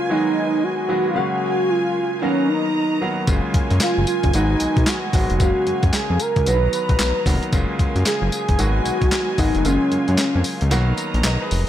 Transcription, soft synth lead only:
Already playing: F4
0.11 D#4
0.64 F#4
1.10 F4
1.17 F#4
1.70 F4
2.22 C#4
2.49 D#4
3.81 F4
4.08 F4
4.34 D#4
4.88 F#4
5.40 F#4
5.94 G#4
6.21 A#4
6.47 B4
6.74 B4
8.06 G#4
8.34 G#4
8.60 F#4
9.39 D#4
9.66 C#4

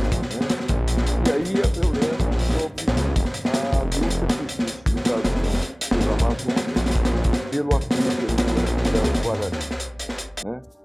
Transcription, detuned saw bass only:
Already playing: G#1
0.12 A#1
0.69 A#1
1.17 A#1
2.20 A#1
2.88 A#1
2.97 C#2
3.16 F1
3.73 F1
4.21 F1
5.25 F1
5.91 F1
6.01 G#1
6.20 A#1
6.77 A#1
7.25 A#1
8.29 A#1
8.66 A#1
8.85 F1
9.04 C#2
9.14 F1

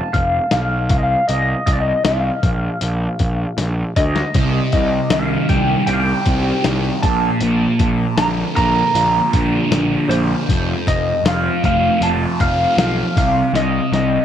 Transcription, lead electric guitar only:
Already playing: A5
0.13 F5
0.52 F5
0.91 F5
0.98 D#5
1.03 F5
1.28 D#5
1.66 D#5
1.73 D5
1.80 D#5
2.05 F5
3.97 D#5
4.73 D#5
5.12 F5
5.49 G5
5.87 G5
5.93 F5
6.00 G5
7.03 A5
8.18 A#5
8.56 A#5
10.09 C5
10.88 D#5
11.28 F5
11.65 F5
12.03 A5
12.41 F5
12.79 F5
13.18 F5
13.56 D#5
13.94 D#5

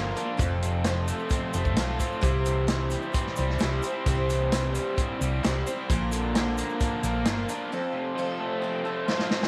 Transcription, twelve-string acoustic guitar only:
Already playing: A#2 D3 F3 A#3 D4 A#4
0.16 F3 A#3 D4 A#4
0.37 F3 C4 F4 A4
0.85 F3 C4 F4 A4
1.32 F3 C4 F4 A4
1.53 C4 F4 A4
1.77 F3 C4 F4 A4
1.99 C4 F4 A4
2.21 C3 G3 C4 E4 C5
2.67 C3 G3 C4 E4 C5
3.12 G3 C4 E4 C5
3.36 C4 E4 C5
3.60 C3 G3 C4 E4 C5
3.83 C4 E4 C5
4.06 C3 G3 C4 E4 C5
4.54 C3 G3 C4 E4 C5
4.97 G3 C4 E4 C5
5.21 C4 E4 C5
5.43 C3 G3 C4 E4 C5
5.66 C4 E4 C5
5.90 A#2 D3 F3 A#3 D4 A#4
6.35 A#2 D3 F3 A#3 D4 A#4
6.81 F3 A#3 D4 A#4
7.05 F3 A#3 D4 A#4
7.27 A#2 D3 F3 A#3 D4 A#4
7.49 F3 A#3 D4 A#4
7.72 F3 C4 F4 A4
8.18 F3 C4 F4 A4
8.62 F3 C4 F4 A4
8.85 C4 F4 A4
9.08 F3 C4 F4 A4
9.29 C4 F4 A4

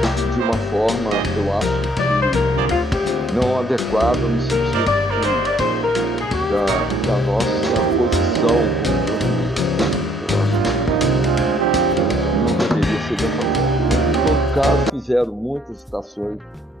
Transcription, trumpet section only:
0.39 E4 G4 A#4 C5
1.11 F4 G4 G#4 D#5
2.55 F4 G#4 C5 D5
4.73 D#4 A#4 C5 D5
5.09 D#4 A#4 C5 D5
6.67 D#4 G4 A#4 C#5

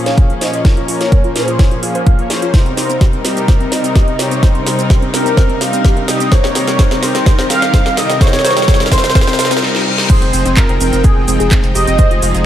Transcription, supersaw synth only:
Already playing: A#2 F3 A#3 C#4 G#4
0.65 A#2 F3 A#3 C#4 A#4
1.36 A#2 F3 A#3 C#4 G#4
2.19 A#2 F3 A#3 C#4 C#5
2.30 F3 A#3 C#4 C5
2.54 C3 G3 C4 D#4 A#4
3.25 C3 G3 C4 D#4 G4
3.48 C3 G3 C4 D#4 A#4
4.19 C3 G3 C4 D#4 G4
4.43 C3 G3 C4 D#4 A#4
5.14 C3 G3 C4 D#4 G4
5.37 C3 G3 C4 D#4 A#4
6.08 C3 G3 C4 D#4 G4
6.32 C3 G3 A#3 D#4 A#4
6.79 C3 G3 C4 D#4 A#4
7.26 C3 G3 C4 D#4 A#4
7.74 C3 G3 C4 D#4 A#4
8.21 C3 G3 C4 D#4 A#4
8.44 C3 G3 C4 D#4 A#4
8.68 C3 G3 C4 D#4 A#4
8.92 C3 G3 C4 D#4 A#4
9.15 C3 G3 C4 D#4 A#4
9.39 C3 G3 C4 D#4 A#4
9.62 C3 G3 C4 D#4 A#4
9.86 C3 G3 C4 D#4 A#4
10.10 F3 C4 D#4 G#4
10.81 F3 C4 D#4 G5
11.99 F3 C4 D#4 G#4

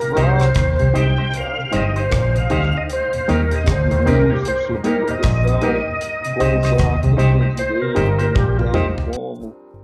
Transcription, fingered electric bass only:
0.18 C2
0.56 D#2
0.81 C2
0.96 C2
1.74 G1
2.13 A#1
2.52 D2
3.30 D#2
3.68 D2
3.92 D#2
4.07 C2
5.24 A#1
6.41 C2
6.79 D#2
7.04 C2
7.19 C2
7.97 G1
8.36 A#1

